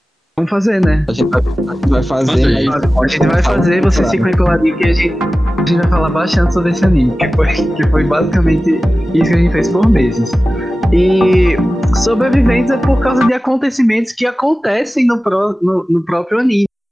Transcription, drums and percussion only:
0.83 kick
1.08 high conga
1.33 kick
1.71 high conga
1.83 kick
2.33 kick, high conga
2.83 kick
2.96 high conga
3.33 kick
3.58 high conga
3.83 kick
4.21 high conga
4.33 kick
4.83 kick, high conga
5.33 kick
5.46 high conga
5.83 kick
6.08 high conga
6.33 kick
6.71 high conga
6.83 kick
7.33 kick, high conga
7.83 kick
7.96 high conga
8.33 kick
8.58 high conga
8.83 kick
9.08 high conga
9.33 kick
9.71 high conga
9.83 kick
10.33 kick, high conga
10.83 kick
10.96 high conga
11.33 kick
11.58 high conga
11.83 kick
12.21 high conga
12.33 kick
12.83 kick, high conga

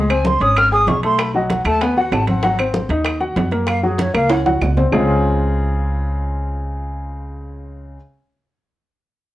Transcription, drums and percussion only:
0.10 high conga, high timbale, claves
0.25 high bongo, high conga, low timbale
0.41 high bongo, high conga, high timbale
0.57 high bongo, high conga, high timbale, claves
0.72 high bongo, high conga
0.87 high bongo, low bongo, high conga, high timbale, low timbale
1.03 high bongo, high timbale
1.19 high bongo, high conga, high timbale, claves
1.34 high conga
1.50 high bongo, high conga, high timbale, low timbale
1.65 high bongo, high conga, high timbale, claves
1.81 high bongo, high conga, high timbale
1.97 high bongo, high conga
2.12 high bongo, low bongo, high conga, high timbale, low timbale, claves
2.27 high bongo, high conga, high timbale
2.43 high bongo, high timbale
2.59 high conga, high timbale, claves
2.74 high bongo, high conga, low timbale
2.90 high bongo, high conga, high timbale
3.05 high bongo, high conga, high timbale, claves
3.21 high bongo, high conga
3.36 high bongo, low bongo, high conga, high timbale, low timbale
3.52 high bongo, high timbale
3.67 high bongo, high conga, high timbale, claves
3.84 high conga
3.99 high bongo, high conga, high timbale, low timbale
4.14 high bongo, high conga, high timbale, claves
4.30 high bongo, high conga, high timbale
4.46 high bongo, high conga, high timbale
4.61 high bongo, low bongo, low conga, low timbale, claves
4.77 high bongo, low conga, low timbale
4.92 low bongo, low conga, low timbale, claves

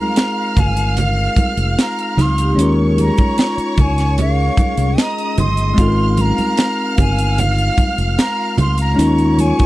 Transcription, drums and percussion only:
0.16 snare, closed hi-hat, muted conga
0.57 kick, closed hi-hat, high conga, low conga
0.77 closed hi-hat
0.97 closed hi-hat, low conga
1.36 kick, closed hi-hat, high conga
1.57 closed hi-hat
1.79 snare, closed hi-hat
1.99 closed hi-hat
2.18 snare, closed hi-hat, muted conga, high conga, low conga
2.38 closed hi-hat
2.59 closed hi-hat
2.98 closed hi-hat, high conga
3.18 kick, closed hi-hat, high conga
3.38 snare, closed hi-hat, muted conga
3.58 closed hi-hat
3.78 kick, closed hi-hat, high conga, low conga
3.98 snare, closed hi-hat
4.18 closed hi-hat, muted conga, low conga
4.57 kick, closed hi-hat, muted conga, high conga
4.77 closed hi-hat
4.98 snare, closed hi-hat
5.18 closed hi-hat
5.38 closed hi-hat, muted conga, high conga, low conga
5.57 closed hi-hat
5.78 kick, closed hi-hat, muted conga
6.17 closed hi-hat, high conga
6.38 closed hi-hat, high conga
6.57 snare, closed hi-hat, muted conga
6.98 kick, closed hi-hat, high conga, low conga
7.19 closed hi-hat
7.38 closed hi-hat, muted conga, low conga
7.58 closed hi-hat
7.78 kick, closed hi-hat, muted conga, high conga
7.98 closed hi-hat
8.18 snare, closed hi-hat, muted conga
8.58 closed hi-hat, muted conga, high conga, low conga
8.78 closed hi-hat
8.99 closed hi-hat, muted conga
9.18 closed hi-hat
9.38 closed hi-hat, muted conga, high conga
9.59 kick, closed hi-hat, high conga

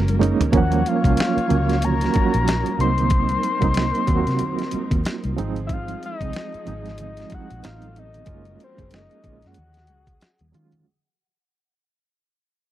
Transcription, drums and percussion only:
0.08 closed hi-hat, muted conga, high conga
0.21 closed hi-hat, mid tom
0.41 closed hi-hat, floor tom, low conga
0.53 kick, closed hi-hat
0.72 closed hi-hat, muted conga, high conga
0.86 closed hi-hat
1.04 kick, closed hi-hat, high conga
1.17 snare, closed hi-hat, muted conga
1.38 closed hi-hat, muted conga
1.50 closed hi-hat, low conga
1.69 snare, closed hi-hat
1.82 closed hi-hat, muted conga, low conga
2.01 snare, closed hi-hat
2.14 kick, closed hi-hat, high conga
2.34 closed hi-hat
2.48 snare, closed hi-hat
2.66 closed hi-hat, muted conga, high conga
2.80 closed hi-hat
2.98 closed hi-hat, low conga
3.10 kick, closed hi-hat
3.29 closed hi-hat, muted conga, high conga
3.43 closed hi-hat
3.62 kick, closed hi-hat, high conga
3.74 snare, closed hi-hat, muted conga
3.94 closed hi-hat, muted conga
4.07 kick, closed hi-hat, low conga
4.27 snare, closed hi-hat
4.39 closed hi-hat, muted conga, low conga
4.59 snare, closed hi-hat
4.71 closed hi-hat, high conga
4.91 kick, closed hi-hat
5.04 snare, closed hi-hat, muted conga
5.24 closed hi-hat, muted conga, high conga
5.38 closed hi-hat
5.56 closed hi-hat, low conga
5.69 kick, closed hi-hat, muted conga
5.88 closed hi-hat, high conga
6.03 closed hi-hat
6.21 kick, closed hi-hat, high conga
6.33 snare, closed hi-hat
6.53 closed hi-hat, muted conga
6.66 closed hi-hat, low conga
6.86 snare, closed hi-hat
6.98 closed hi-hat, muted conga, low conga
7.17 snare, closed hi-hat
7.30 kick, closed hi-hat, high conga
7.50 closed hi-hat
7.62 snare, closed hi-hat, muted conga
7.82 closed hi-hat, muted conga, high conga
7.96 closed hi-hat
8.14 closed hi-hat, low conga
8.26 kick, closed hi-hat, muted conga
8.45 closed hi-hat, high conga
8.60 closed hi-hat
8.78 kick, closed hi-hat, high conga
8.91 snare, closed hi-hat, muted conga
9.11 closed hi-hat
9.24 kick, closed hi-hat, low conga
9.42 snare, closed hi-hat
9.54 closed hi-hat
9.59 low conga
9.74 snare, closed hi-hat, muted conga
9.87 closed hi-hat, high conga
10.07 kick, closed hi-hat
10.21 snare, closed hi-hat
10.39 closed hi-hat, muted conga, high conga
10.54 closed hi-hat
10.72 closed hi-hat, low conga

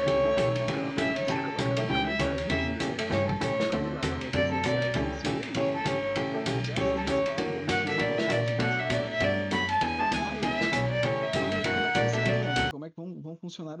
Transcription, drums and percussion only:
0.07 kick, ride
0.37 kick, hi-hat pedal, ride
0.56 ride
0.67 kick, ride
0.98 kick, hi-hat pedal, ride
1.16 ride
1.28 kick, ride
1.58 kick, hi-hat pedal, ride
1.77 ride
1.89 kick
2.19 kick, hi-hat pedal, ride
2.38 ride
2.50 kick, ride
2.80 kick, hi-hat pedal, ride
2.99 ride
3.11 kick, snare
3.29 kick
3.41 kick, hi-hat pedal, ride
3.60 snare
3.72 kick, ride
4.03 kick, hi-hat pedal, ride
4.21 ride
4.33 kick, ride
4.63 kick, hi-hat pedal, ride
4.82 ride
4.94 kick, ride
5.25 kick, hi-hat pedal, ride
5.43 ride
5.54 kick, ride
5.85 kick, hi-hat pedal, ride
6.16 kick, ride
6.46 kick, hi-hat pedal, ride
6.64 ride
6.76 kick, ride
7.07 kick, hi-hat pedal, ride
7.26 ride
7.38 kick, ride
7.68 kick, hi-hat pedal, ride
7.87 ride
7.99 kick, ride
8.18 snare
8.29 kick, hi-hat pedal, ride
8.47 ride
8.59 kick, ride
8.90 kick, hi-hat pedal, ride
9.20 kick, ride
9.51 kick, hi-hat pedal, ride
9.69 ride
9.81 kick, ride
10.12 kick, hi-hat pedal, ride
10.42 kick, ride
10.61 snare
10.73 kick, hi-hat pedal, ride
11.03 kick, ride
11.33 kick, hi-hat pedal, ride
11.52 ride
11.64 kick, ride
11.95 kick, hi-hat pedal, ride
12.13 ride
12.25 kick, ride
12.56 kick, hi-hat pedal, ride

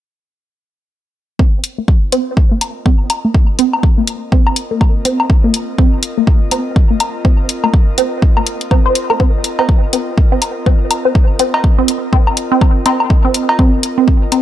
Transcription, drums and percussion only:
1.39 kick
1.64 closed hi-hat
1.88 kick
2.12 closed hi-hat
2.37 kick
2.61 closed hi-hat, low woodblock
2.86 kick
3.10 closed hi-hat, low woodblock
3.34 kick
3.59 closed hi-hat
3.73 low woodblock
3.83 kick
4.07 closed hi-hat
4.32 kick
4.47 low woodblock
4.56 closed hi-hat
4.81 kick, low woodblock
5.05 closed hi-hat
5.20 low woodblock
5.30 kick
5.54 closed hi-hat
5.78 kick
6.03 closed hi-hat
6.27 kick
6.51 closed hi-hat, low woodblock
6.76 kick
7.00 closed hi-hat, low woodblock
7.25 kick
7.49 closed hi-hat
7.64 low woodblock
7.74 kick
7.98 closed hi-hat
8.22 kick
8.37 low woodblock
8.47 closed hi-hat
8.61 closed hi-hat
8.71 kick, low woodblock
8.95 closed hi-hat
9.10 low woodblock
9.20 kick
9.44 closed hi-hat
9.59 cowbell
9.69 kick
9.93 closed hi-hat
10.18 kick
10.42 closed hi-hat, low woodblock
10.66 kick
10.91 closed hi-hat, low woodblock
11.15 kick
11.39 closed hi-hat
11.54 cowbell, low woodblock
11.64 kick
11.88 closed hi-hat
12.13 kick
12.27 low woodblock
12.37 closed hi-hat
12.61 kick, low woodblock
12.86 closed hi-hat, cowbell
13.00 low woodblock
13.10 kick
13.34 closed hi-hat
13.49 cowbell
13.59 kick
13.83 closed hi-hat
14.08 kick
14.32 closed hi-hat, low woodblock

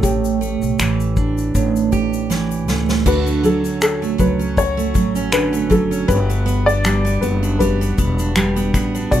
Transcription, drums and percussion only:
0.03 kick, shaker
0.25 shaker
0.42 shaker
0.62 shaker
0.79 finger snap, shaker
1.00 shaker
1.17 kick, shaker
1.38 shaker
1.55 kick, shaker
1.76 shaker
1.92 kick, shaker
2.13 shaker
2.31 snare, shaker
2.51 shaker
2.68 snare, shaker
2.89 snare, shaker
3.06 kick, crash, shaker
3.27 shaker
3.44 shaker
3.64 shaker
3.81 finger snap, shaker
4.04 shaker
4.19 kick, shaker
4.41 shaker
4.57 kick, shaker
4.79 shaker
4.95 kick, shaker
5.15 shaker
5.32 finger snap, shaker
5.54 shaker
5.71 kick, shaker
5.92 shaker
6.09 kick, shaker
6.10 shaker
6.30 shaker
6.47 shaker
6.69 shaker
6.84 finger snap, shaker
7.06 shaker
7.22 shaker
7.44 shaker
7.60 kick, shaker
7.82 shaker
7.98 kick, shaker
8.19 shaker
8.36 finger snap, shaker
8.57 shaker
8.74 finger snap, kick, shaker
8.95 shaker
9.12 kick, shaker

